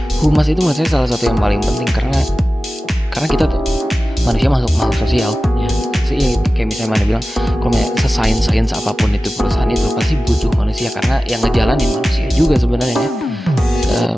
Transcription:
Already playing: synth stab A#3 B3 F#4 G#4
0.10 sub bass D#1, open hi-hat
0.24 sub bass G#1, closed hi-hat
0.35 kick, closed hi-hat
0.61 open hi-hat
0.75 closed hi-hat
0.86 kick, clap, closed hi-hat
1.12 open hi-hat
1.26 sub bass F#1, synth stab A#3 B3 F#4 G#4, closed hi-hat
1.37 synth stab A#3 E4 F#4 G#4, kick, closed hi-hat
1.62 sub bass F#1, open hi-hat
1.77 closed hi-hat
1.88 kick, clap, closed hi-hat
2.13 sub bass C#2, open hi-hat
2.28 sub bass F#1, closed hi-hat
2.39 kick, closed hi-hat
2.64 open hi-hat
2.79 closed hi-hat
2.89 kick, clap, closed hi-hat
3.15 open hi-hat
3.29 sub bass D#1, synth stab A#3 E4 F#4 G#4, closed hi-hat
3.40 synth stab C#4 D#4 E4 G4, kick, closed hi-hat
3.66 sub bass D#1, open hi-hat
3.80 closed hi-hat
3.91 kick, clap, closed hi-hat
4.17 sub bass A#1, open hi-hat
4.31 sub bass D#1, closed hi-hat
4.42 kick, closed hi-hat
4.67 sub bass D#2, open hi-hat
4.82 sub bass A#1, synth stab C#4 D#4 E4 G4, closed hi-hat
4.93 kick, clap, closed hi-hat
5.07 sub bass C#2
5.18 open hi-hat
5.33 closed hi-hat
5.43 synth stab A#3 B3 F#4 G#4, kick, closed hi-hat
5.69 sub bass G#1, open hi-hat
5.84 closed hi-hat
5.95 kick, clap, closed hi-hat
6.20 sub bass D#1, open hi-hat
6.35 sub bass G#1, closed hi-hat
6.45 kick, closed hi-hat
6.71 open hi-hat
6.85 closed hi-hat
6.96 kick, clap, closed hi-hat
7.22 open hi-hat
7.36 sub bass G#1, synth stab A#3 B3 F#4 G#4, closed hi-hat
7.47 synth stab A#3 B3 F#4 G#4, kick, closed hi-hat
7.73 sub bass G#1, open hi-hat
7.87 closed hi-hat
7.98 kick, clap, closed hi-hat
8.24 sub bass D#1, open hi-hat
8.38 sub bass G#1, closed hi-hat
8.49 kick, closed hi-hat
8.74 open hi-hat
8.89 closed hi-hat
9.00 kick, clap, closed hi-hat
9.25 open hi-hat
9.39 sub bass F#1, synth stab A#3 B3 F#4 G#4, closed hi-hat
9.50 synth stab A#3 E4 F#4 G#4, kick, closed hi-hat
9.76 sub bass F#1, open hi-hat
9.90 closed hi-hat
10.01 kick, clap, closed hi-hat
10.27 sub bass C#2, open hi-hat
10.41 sub bass F#1, closed hi-hat
10.52 kick, closed hi-hat
10.78 open hi-hat
10.92 closed hi-hat
11.03 kick, clap, closed hi-hat
11.29 open hi-hat
11.43 sub bass D#1, synth stab A#3 E4 F#4 G#4, closed hi-hat
11.54 synth stab C#4 D#4 E4 G4, kick, closed hi-hat
11.80 sub bass D#1, open hi-hat
11.94 closed hi-hat
12.05 kick, clap, closed hi-hat
12.30 sub bass A#1, open hi-hat
12.45 sub bass D#1, closed hi-hat
12.56 kick, closed hi-hat
12.81 open hi-hat
12.95 synth stab C#4 D#4 E4 G4, open hi-hat
13.07 high tom
13.21 high tom
13.46 mid tom
13.57 synth stab A#3 B3 F#4 G#4, kick, closed hi-hat, crash, cabasa
13.83 sub bass G#1, open hi-hat, cabasa
13.97 closed hi-hat, cabasa

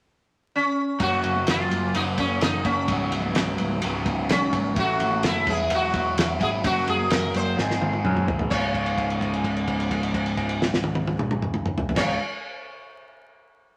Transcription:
0.56 sitar C#4
0.99 picked electric bass F#1, overdriven electric guitar F#2 C#3 F#3 A#3 C#4 F#4, sitar F#4, kick, ride, low conga
1.23 picked electric bass F#1, ride
1.36 high conga
1.47 picked electric bass F#1, sitar F4, snare, ride
1.70 picked electric bass F#1, ride, high conga, low conga
1.94 picked electric bass F#1, overdriven electric guitar F#2 C#3 F#3 A#3 C#4 F#4, sitar D#4, ride
2.18 picked electric bass F#1, sitar C#4, kick, ride, high conga
2.41 picked electric bass F#1, sitar D#4, snare, ride
2.65 picked electric bass F#1, sitar C#4, kick, ride, high conga
2.88 picked electric bass C#1, overdriven electric guitar C#2 G#2 C#3 F#3 B3, kick, ride, low conga
3.12 picked electric bass C#1, ride
3.25 high conga
3.35 picked electric bass C#1, snare, ride
3.58 picked electric bass C#1, ride, high conga, low conga
3.82 picked electric bass C#1, overdriven electric guitar C#2 G#2 C#3 F#3, ride
3.86 overdriven electric guitar B3
4.05 picked electric bass C#1, kick, ride, high conga
4.29 picked electric bass B1, sitar C#4, snare, ride
4.53 picked electric bass G#1, kick, ride, high conga, low conga
4.75 picked electric bass A1, overdriven electric guitar A2 E3 A3 C#4 E4 A4, sitar F#4, kick, ride, low conga
5.00 picked electric bass A1, ride
5.12 high conga
5.23 picked electric bass F#1, snare, ride
5.27 sitar E4
5.46 picked electric bass E1, overdriven electric guitar E2 B2 E3 F#3 B3 E4, sitar G#4, kick, ride, high conga, low conga
5.70 picked electric bass E1, ride
5.74 sitar F#4
5.94 picked electric bass E1, kick, ride, high conga
6.17 picked electric bass E1, snare, ride
6.40 picked electric bass G#1, overdriven electric guitar E2 B2 E3 F#3 B3 E4, sitar G#4, kick, ride, high conga, low conga
6.63 picked electric bass F#1, overdriven electric guitar F#2 C#3 F#3 A#3 C#4 F#4, sitar F#4, kick, ride, low conga
6.87 picked electric bass F#1, sitar G#4, ride, low conga
7.00 high conga
7.10 picked electric bass F#1, sitar A#4, snare, ride
7.34 picked electric bass F#1, sitar C5, ride, low conga
7.56 picked electric bass G#1, overdriven electric guitar G#2 D#3 G#3 C4 D#4, snare
7.60 overdriven electric guitar G#4
7.71 snare
7.81 picked electric bass G#1, high tom, high conga
7.93 high tom
8.04 picked electric bass F#2, mid tom
8.17 mid tom, high conga
8.27 picked electric bass G#1, floor tom, high conga, low conga
8.39 floor tom
8.50 picked electric bass C#1, overdriven electric guitar C#2 G#2 C#3 G#3, sitar C#5, kick, crash, high conga
8.54 overdriven electric guitar F4
8.74 kick, crash
8.86 crash
8.98 kick, crash
9.10 crash
9.21 kick, crash
9.34 crash
9.44 kick, crash
9.57 crash
9.68 kick, crash
9.80 crash
9.91 kick, crash
10.03 crash
10.14 kick, crash
10.26 crash
10.37 kick, crash
10.49 crash
10.62 snare
10.74 snare
10.84 high tom
10.95 high tom
11.07 high tom
11.19 mid tom
11.31 mid tom
11.42 mid tom
11.54 mid tom
11.66 mid tom
11.78 floor tom
11.89 floor tom
11.95 picked electric bass C#1, overdriven electric guitar C#2 G#2 C#3 G#3, sitar C#5, kick, snare, crash
12.00 overdriven electric guitar F4

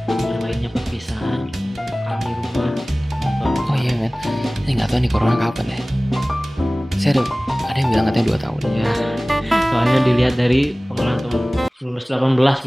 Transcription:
Already playing: upright bass A1
0.08 grand piano F3 A#3 E4 A4 G5, snare
0.18 upright bass B1, hi-hat pedal, ride
0.23 grand piano E5
0.41 muted upright bass stroke, ride
0.51 upright bass C2, ride
0.63 upright bass A1
0.75 upright bass E1, snare
0.86 upright bass E2, snare, hi-hat pedal, ride
1.08 kick, ride
1.20 upright bass F2, grand piano D3 G3 C4 E4
1.53 upright bass G2, hi-hat pedal, ride
1.75 grand piano F5, muted upright bass stroke, ride
1.87 upright bass A2, ride
1.92 grand piano E5
2.11 grand piano G5
2.20 upright bass F2, hi-hat pedal, ride
2.26 grand piano A5
2.43 snare, ride
2.54 upright bass E2, grand piano C3 F3 A#3 D4, ride
2.76 snare, ride
2.88 upright bass D2, hi-hat pedal, ride
3.10 grand piano A5, ride
3.21 upright bass C2, grand piano F#5, ride
3.26 grand piano G5
3.44 grand piano D3 G3 C4 E4 A#5, muted upright bass stroke, kick
3.56 upright bass A#1, grand piano C6, hi-hat pedal, ride
3.77 muted upright bass stroke, ride
3.89 upright bass G1, ride
4.13 grand piano A5
4.22 upright bass A1, grand piano C3 F3 A#3 D4, hi-hat pedal, ride
4.27 grand piano A#5
4.44 snare, ride
4.56 upright bass G1, ride
4.77 snare
4.89 upright bass C2, snare, hi-hat pedal, ride
5.10 kick, ride
5.14 grand piano C6
5.22 upright bass A#1, grand piano E3 A3 D4 F4
5.28 grand piano D6
5.56 upright bass B1, hi-hat pedal, ride
5.67 snare
5.77 snare, ride
5.88 upright bass C2, ride
6.12 snare
6.16 grand piano C6
6.22 upright bass D2, hi-hat pedal, ride
6.30 grand piano D6
6.44 ride
6.57 upright bass E2, grand piano D3 G3 C4 E4
6.91 upright bass G2, hi-hat pedal, ride
7.13 muted upright bass stroke, snare, ride
7.18 grand piano D6
7.25 upright bass A2, ride
7.31 grand piano C6
7.38 upright bass E2
7.47 upright bass C2, grand piano A#5, snare
7.59 upright bass F2, hi-hat pedal, ride
7.64 grand piano G5
7.82 grand piano A5, ride
7.93 upright bass E2, grand piano E3 A3 D4 F4, ride
7.98 grand piano G5
8.16 snare
8.26 upright bass D2, hi-hat pedal, ride
8.61 upright bass C2, grand piano E3 A3 D4 G4 C5, ride
8.83 tenor saxophone A#3, snare
8.94 upright bass A#1, grand piano E3 A3 D4 G4 D5, hi-hat pedal, ride
9.17 snare, ride
9.27 upright bass G1, tenor saxophone D4, ride
9.51 tenor saxophone E4, snare
9.62 upright bass A#1, hi-hat pedal, ride
9.84 tenor saxophone D4, snare
9.95 upright bass C2, snare, ride
10.18 kick
10.30 upright bass E2, snare, hi-hat pedal, ride
10.52 kick, ride
10.63 upright bass G2, ride
10.97 upright bass D2, grand piano E3 A3 D4 G4 C5, hi-hat pedal, ride
11.19 ride
11.31 upright bass E2, grand piano F3 A#3 E4 A4 D5, ride
11.43 upright bass C2
11.53 upright bass A1, tenor saxophone C4, kick, crash
11.64 upright bass A2, hi-hat pedal

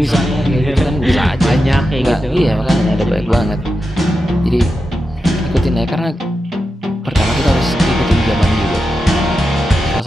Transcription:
Already playing: overdriven electric guitar F2 C3
0.13 fingered electric bass F1, overdriven electric guitar F2 D3, snare, closed hi-hat
0.45 overdriven electric guitar F2 D3
0.77 fingered electric bass F1, overdriven electric guitar F2 C3, kick, closed hi-hat
1.09 fingered electric bass F1, overdriven electric guitar F2 C3, kick
1.25 kick
1.40 fingered electric bass C2, overdriven electric guitar F2 D3, snare, closed hi-hat
1.73 fingered electric bass G#1, overdriven electric guitar G#2 D#3, kick
2.05 fingered electric bass G#1, overdriven electric guitar G#2 D#3, closed hi-hat
2.37 fingered electric bass G#1, overdriven electric guitar G#2 D#3
2.69 fingered electric bass G#1, overdriven electric guitar G#2 F3, snare, closed hi-hat
3.01 overdriven electric guitar G#2 F3
3.33 fingered electric bass G#1, overdriven electric guitar G#2 D#3, kick, closed hi-hat
3.65 fingered electric bass G#1, overdriven electric guitar G#2 D#3
3.81 snare
3.97 fingered electric bass D#2, overdriven electric guitar G#2 F3, snare, closed hi-hat
4.29 fingered electric bass C2, overdriven electric guitar G#2 F3
4.61 fingered electric bass D#1, overdriven electric guitar D#2 A#2, kick, closed hi-hat
4.92 fingered electric bass D#1, overdriven electric guitar D#2 A#2
5.25 fingered electric bass D#1, overdriven electric guitar D#2 C3, snare, closed hi-hat
5.57 fingered electric bass A#1, overdriven electric guitar A#2 F3, kick
5.88 overdriven electric guitar A#2 F3
6.21 overdriven electric guitar A#2 F3
6.52 overdriven electric guitar A#2 G3
6.84 overdriven electric guitar A#2 G3
7.15 fingered electric bass D#1, overdriven electric guitar D#2 A#2 D#3, kick, crash
7.48 fingered electric bass A#1, kick, ride
7.79 fingered electric bass D#1, overdriven electric guitar D#2 A#2 D#3, snare, ride
8.11 fingered electric bass D#1, overdriven electric guitar D#2 A#2 D#3, kick, ride
8.43 fingered electric bass D#1, overdriven electric guitar D#2 A#2 D#3, kick, ride
8.74 fingered electric bass D#1, ride
9.06 fingered electric bass D#1, overdriven electric guitar D#2 A#2 D#3, kick, snare, ride
9.38 fingered electric bass C#2, overdriven electric guitar D#2 A#2 D#3, ride
9.55 snare
9.70 fingered electric bass D#1, overdriven electric guitar D#2 A#2 D#3, kick, ride

